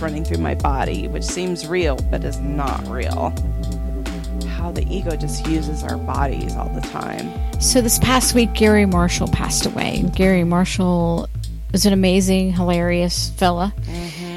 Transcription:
Already playing: wobble bass C2, analog synth pad C4 A4 E5
0.08 tambourine
0.25 wobble bass E2, closed hi-hat
0.34 tambourine
0.60 wobble bass A1, kick, closed hi-hat
0.69 mid tom
0.86 wobble bass A#1, mid tom, tambourine
0.94 closed hi-hat
1.12 wobble bass A1
1.29 snare, closed hi-hat
1.46 tambourine
1.64 closed hi-hat, tambourine
1.81 kick
1.98 wobble bass A1, analog synth pad G4, kick, closed hi-hat
2.25 mid tom
2.33 closed hi-hat
2.68 wobble bass C2, snare, closed hi-hat
2.77 mid tom, tambourine
2.85 tambourine
3.02 wobble bass E2, closed hi-hat
3.11 tambourine
3.37 wobble bass A1, kick, closed hi-hat
3.46 mid tom
3.63 wobble bass A#1, mid tom, tambourine
3.72 closed hi-hat
3.89 wobble bass A1
4.06 wobble bass A#1, snare, closed hi-hat
4.24 wobble bass A#1, tambourine
4.41 closed hi-hat, tambourine
4.58 kick
4.76 wobble bass G1, analog synth pad A#3 A4 G5, kick, closed hi-hat
5.02 mid tom
5.11 closed hi-hat
5.45 wobble bass A#1, snare, closed hi-hat
5.54 mid tom, tambourine
5.63 tambourine
5.80 wobble bass E2, closed hi-hat
5.89 tambourine
6.14 wobble bass G1, kick, closed hi-hat
6.23 mid tom
6.41 wobble bass A1, mid tom, tambourine
6.49 closed hi-hat
6.67 wobble bass G1
6.84 snare, closed hi-hat
7.01 tambourine
7.19 closed hi-hat, tambourine
7.36 kick
7.53 wobble bass G1, kick, closed hi-hat
7.79 mid tom
7.88 closed hi-hat
8.23 wobble bass A#1, snare, closed hi-hat
8.31 mid tom, tambourine
8.40 tambourine
8.57 wobble bass E2, closed hi-hat
8.66 tambourine
8.92 wobble bass G1, kick, closed hi-hat
9.01 mid tom
9.14 tambourine
9.18 wobble bass A1, mid tom
9.27 closed hi-hat
9.44 wobble bass G1, closed hi-hat
9.61 snare, closed hi-hat
9.79 snare, closed hi-hat, tambourine
9.81 tambourine
9.84 tambourine
9.86 tambourine
9.89 tambourine
9.91 tambourine
9.94 closed hi-hat, mid tom, tambourine
9.96 wobble bass G1, tambourine
10.05 mid tom
10.13 kick, closed hi-hat
10.22 wobble bass G1, snare
10.31 wobble bass A1, analog synth pad C4 A4 E5
10.40 mid tom
10.74 mid tom
11.00 mid tom
11.18 tambourine
11.35 mid tom
11.44 tambourine
11.70 mid tom
11.96 mid tom
12.21 mid tom
12.56 mid tom, tambourine
12.73 tambourine
12.82 mid tom
13.17 mid tom
13.43 mid tom
13.77 mid tom
13.95 tambourine

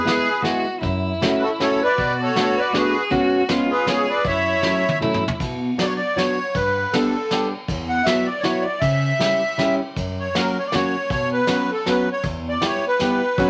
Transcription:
Already playing: accordion G#4 B4
0.05 steel-string acoustic guitar G#3 B3 E4 G#4, violin G#4, snare, closed hi-hat
0.42 steel-string acoustic guitar G#3 B3 E4 G#4, violin F#4, snare, closed hi-hat
0.81 steel-string acoustic guitar F#2, violin E4, kick, closed hi-hat
1.22 steel-string acoustic guitar A3 C#4 E4 F#4, snare, closed hi-hat
1.37 accordion F#4 B4
1.43 accordion A4
1.60 steel-string acoustic guitar A3 C#4 E4 F#4, accordion A4 C#5, snare, closed hi-hat
1.82 accordion B4 D5
1.96 steel-string acoustic guitar B2, violin F#4, kick, closed hi-hat
2.21 accordion A4 C#5
2.35 steel-string acoustic guitar A3 B3 D4 F#4, accordion A4, snare, closed hi-hat
2.41 accordion C#5
2.57 accordion B4 D5
2.73 steel-string acoustic guitar A3 B3 D4 F#4, accordion F#4, violin G#4, snare, closed hi-hat
2.78 accordion B4
3.11 steel-string acoustic guitar G#3 B3 C#4 F#4, violin F#4, kick, closed hi-hat
3.49 steel-string acoustic guitar G#3 B3 C#4 F4, violin F4, snare, closed hi-hat
3.70 accordion G#4 B4
3.86 steel-string acoustic guitar G#3 B3 C#4 F4, accordion G#4 C#5, violin G#4, snare, closed hi-hat
4.09 accordion B4 D5
4.25 steel-string acoustic guitar F#2, violin E4, accordion C#5 E5, kick, closed hi-hat
4.63 steel-string acoustic guitar F#3 A3 C#4 E4, snare
4.89 high tom
5.00 steel-string acoustic guitar F#3 A3 C#4 E4, violin E4, mid tom
5.14 mid tom
5.28 floor tom
5.40 steel-string acoustic guitar B2, kick, ride
5.78 steel-string acoustic guitar F#3 B3 D4 F#4, accordion D5, snare, ride
5.86 accordion C#5
5.96 accordion D5
6.16 steel-string acoustic guitar F#3 B3 D4 F#4, accordion C#5, snare, ride
6.55 steel-string acoustic guitar G2, accordion B4, kick, ride
6.93 steel-string acoustic guitar G3 B3 D4 G4, accordion A4, snare, ride
7.31 steel-string acoustic guitar G3 B3 D4 G4, snare, ride
7.68 steel-string acoustic guitar E2, kick, ride
7.89 accordion F#5
8.04 steel-string acoustic guitar F#3 B3 E4 F#4, accordion E5, snare, ride
8.26 accordion D5
8.40 steel-string acoustic guitar F#3 B3, accordion C#5, snare, ride
8.44 steel-string acoustic guitar E4 F#4
8.61 accordion D5
8.80 steel-string acoustic guitar C#3, accordion E5, kick, ride
9.19 steel-string acoustic guitar G3 C#4 E4 G4, snare, ride
9.58 steel-string acoustic guitar G3 C#4 E4 G4, snare, ride
9.96 steel-string acoustic guitar F#2, kick, ride
10.19 accordion C#5
10.35 steel-string acoustic guitar F#3 A#3 C#4 F#4, accordion A#4, snare, ride
10.59 accordion C#5
10.67 accordion D5
10.72 steel-string acoustic guitar F#3 A#3 C#4 F#4, accordion C#5, snare, ride
11.10 steel-string acoustic guitar B2, accordion C#5, kick, ride
11.33 accordion B4
11.47 steel-string acoustic guitar F#3 B3 C#4 F#4, snare, ride
11.72 accordion A4
11.86 steel-string acoustic guitar F#3 B3 C#4 F#4, accordion B4, snare, ride
12.12 accordion C#5
12.23 steel-string acoustic guitar E2, kick, ride
12.49 accordion D5
12.61 steel-string acoustic guitar G3 B3 E4 G4, snare, ride
12.66 accordion C#5
12.88 accordion B4
12.99 steel-string acoustic guitar G3 B3 E4 G4, snare, ride
13.38 steel-string acoustic guitar F#3 B3 C#4 F#4, kick, ride

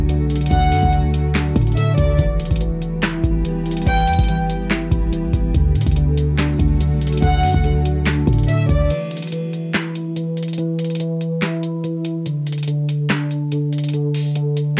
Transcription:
Already playing: 808-style bass D2, ambient pad D3 F#3 A3 F#4, tine electric piano D4
0.09 tine electric piano D3, closed hi-hat
0.20 808-style bass C2
0.30 closed hi-hat
0.36 closed hi-hat
0.41 closed hi-hat
0.46 closed hi-hat
0.51 808-style bass D2, tine electric piano D3, violin section F#5, kick, closed hi-hat
0.72 808-style bass F#2, open hi-hat
0.83 808-style bass D2, kick
0.93 tine electric piano D3, closed hi-hat
1.14 closed hi-hat
1.35 tine electric piano D4, snare, clap, closed hi-hat
1.56 808-style bass A2, kick, closed hi-hat
1.61 closed hi-hat
1.67 closed hi-hat
1.72 closed hi-hat
1.77 tine electric piano D3, violin section E5, closed hi-hat
1.98 808-style bass D2, violin section D5, kick, closed hi-hat
2.19 808-style bass E1, ambient pad E3 G3 B3 G4, tine electric piano E3, kick, closed hi-hat
2.40 closed hi-hat, open hi-hat
2.45 closed hi-hat
2.51 808-style bass E1, kick, closed hi-hat
2.56 closed hi-hat
2.61 tine electric piano E3, closed hi-hat
2.82 closed hi-hat
3.03 tine electric piano E4, snare, clap, closed hi-hat
3.24 808-style bass E1, kick, closed hi-hat
3.45 tine electric piano E3, closed hi-hat
3.66 closed hi-hat
3.71 closed hi-hat
3.77 closed hi-hat
3.82 closed hi-hat
3.87 808-style bass E1, tine electric piano E3, violin section G5, kick, closed hi-hat
4.07 808-style bass E2, closed hi-hat, open hi-hat
4.13 closed hi-hat
4.19 808-style bass G1, kick, closed hi-hat
4.24 closed hi-hat
4.28 tine electric piano E3, closed hi-hat
4.50 closed hi-hat
4.70 tine electric piano E4, snare, clap, closed hi-hat
4.91 808-style bass E1, kick, closed hi-hat
5.12 tine electric piano E3, closed hi-hat
5.24 808-style bass B1
5.33 808-style bass E1, kick, closed hi-hat
5.54 808-style bass D2, tine electric piano D3, ambient pad D3 F#3 A3 F#4, kick, closed hi-hat
5.75 808-style bass A2, closed hi-hat, open hi-hat
5.81 closed hi-hat
5.87 808-style bass D2, kick, closed hi-hat
5.91 closed hi-hat
5.96 tine electric piano D3, closed hi-hat
6.17 closed hi-hat
6.38 tine electric piano D4, snare, clap, closed hi-hat
6.59 808-style bass D2, kick, closed hi-hat
6.80 tine electric piano D3, closed hi-hat
6.92 808-style bass C2
7.01 closed hi-hat
7.07 closed hi-hat
7.12 closed hi-hat
7.17 closed hi-hat
7.22 808-style bass D2, tine electric piano D3, violin section F#5, kick, closed hi-hat
7.43 808-style bass F#2, open hi-hat
7.54 808-style bass D2, kick
7.64 tine electric piano D3, closed hi-hat
7.85 closed hi-hat
8.06 tine electric piano D4, snare, clap, closed hi-hat
8.27 808-style bass A2, kick, closed hi-hat
8.33 closed hi-hat
8.38 closed hi-hat
8.43 closed hi-hat
8.48 tine electric piano D3, violin section E5, closed hi-hat
8.69 808-style bass D2, violin section D5, kick, closed hi-hat
8.90 tine electric piano E3, closed hi-hat, crash
9.11 closed hi-hat, open hi-hat
9.17 closed hi-hat
9.22 closed hi-hat
9.27 closed hi-hat
9.32 tine electric piano E3, closed hi-hat
9.53 closed hi-hat
9.74 tine electric piano E4, snare, clap, closed hi-hat
9.95 closed hi-hat
10.16 tine electric piano E3, closed hi-hat
10.37 closed hi-hat
10.43 closed hi-hat
10.48 closed hi-hat
10.53 closed hi-hat
10.58 tine electric piano E3, closed hi-hat
10.79 closed hi-hat, open hi-hat
10.84 closed hi-hat
10.90 closed hi-hat
10.95 closed hi-hat
11.00 tine electric piano E3, closed hi-hat
11.21 closed hi-hat
11.42 tine electric piano E4, snare, clap, closed hi-hat
11.63 closed hi-hat
11.84 tine electric piano E3, closed hi-hat
12.05 closed hi-hat
12.26 tine electric piano D3, closed hi-hat
12.47 closed hi-hat, open hi-hat
12.52 closed hi-hat
12.58 closed hi-hat
12.63 closed hi-hat
12.68 tine electric piano D3, closed hi-hat
12.89 closed hi-hat
13.10 tine electric piano D4, snare, clap, closed hi-hat
13.31 closed hi-hat
13.52 tine electric piano D3, closed hi-hat
13.73 closed hi-hat
13.78 closed hi-hat
13.84 closed hi-hat
13.89 closed hi-hat
13.94 tine electric piano D3, closed hi-hat
14.14 open hi-hat
14.35 tine electric piano D3, closed hi-hat
14.57 closed hi-hat

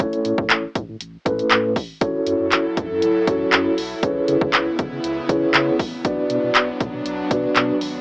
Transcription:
0.00 sub bass A1, tine electric piano A3 C#4 E4 A4 C#5, kick, closed hi-hat
0.13 closed hi-hat
0.25 sub bass A2, closed hi-hat
0.38 sub bass A2, kick
0.50 sub bass A1, clap, closed hi-hat
0.75 sub bass A2, kick, closed hi-hat
0.89 sub bass A2
1.01 sub bass A1, closed hi-hat
1.25 sub bass A2, tine electric piano A3 C#4 E4 A4 B4, kick, closed hi-hat
1.39 closed hi-hat
1.51 sub bass A2, clap, closed hi-hat
1.76 sub bass E1, kick, open hi-hat
2.01 sub bass F#1, analog synth pad F#3 E4 A4, tine electric piano C#4 E4 F#4 A4 C#5, kick, closed hi-hat
2.26 sub bass F#2, closed hi-hat
2.40 sub bass F#2
2.52 sub bass F#1, clap, closed hi-hat
2.77 sub bass F#2, kick, closed hi-hat
2.90 sub bass F#2
3.02 sub bass F#1, closed hi-hat
3.27 sub bass F#2, tine electric piano C#4 E4 F#4 A4 C#5, kick, closed hi-hat
3.53 sub bass F#2, clap, closed hi-hat
3.78 sub bass B1, open hi-hat
4.03 sub bass C#2, analog synth pad C#3 B3 E4, tine electric piano C#4 E4 G#4 B4 C#5, kick, closed hi-hat
4.28 sub bass C#3, closed hi-hat
4.41 sub bass C#3, kick
4.53 sub bass C#2, clap, closed hi-hat
4.79 sub bass C#3, kick, closed hi-hat
4.92 sub bass C#3
5.04 sub bass C#2, closed hi-hat
5.29 sub bass C#3, tine electric piano C#4 E4 G#4 B4 C#5, kick, closed hi-hat
5.54 sub bass C#3, clap, closed hi-hat
5.79 sub bass A1, kick, open hi-hat
6.04 sub bass B1, analog synth pad F#3 D4, tine electric piano B3 D4 F#4 B4 D5, kick, closed hi-hat
6.30 sub bass B2, closed hi-hat
6.43 sub bass B2
6.55 sub bass B1, clap, closed hi-hat
6.81 sub bass B2, kick, closed hi-hat
6.94 sub bass B2
7.06 sub bass B1, closed hi-hat
7.30 sub bass B2, tine electric piano B3 D4 F#4 B4 D5, kick, closed hi-hat
7.56 sub bass B2, clap, closed hi-hat
7.81 sub bass G#1, open hi-hat

